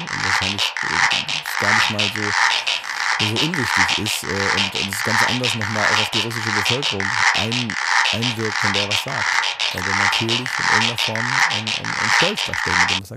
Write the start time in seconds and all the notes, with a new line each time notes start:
0.07 long guiro
0.42 short guiro
0.59 short guiro
0.77 long guiro
1.11 short guiro
1.29 short guiro
1.46 long guiro
1.81 short guiro
1.99 short guiro
2.16 long guiro
2.50 short guiro
2.67 short guiro
2.84 long guiro
3.20 short guiro
3.36 short guiro
3.54 long guiro
3.88 short guiro
4.06 short guiro
4.24 long guiro
4.57 short guiro
4.75 short guiro
4.93 long guiro
5.27 short guiro
5.44 short guiro
5.61 long guiro
5.96 short guiro
6.13 short guiro
6.31 long guiro
6.65 short guiro
6.83 short guiro
7.00 long guiro
7.35 short guiro
7.52 short guiro
7.70 long guiro
8.05 short guiro
8.22 short guiro
8.39 long guiro
8.74 short guiro
8.91 short guiro
9.08 long guiro
9.42 short guiro
9.60 short guiro
9.78 long guiro
10.12 short guiro
10.29 short guiro
10.46 long guiro
10.81 short guiro
10.98 short guiro
11.15 long guiro
11.50 short guiro
11.67 short guiro
11.85 long guiro
12.19 short guiro
12.37 short guiro
12.54 long guiro
12.88 short guiro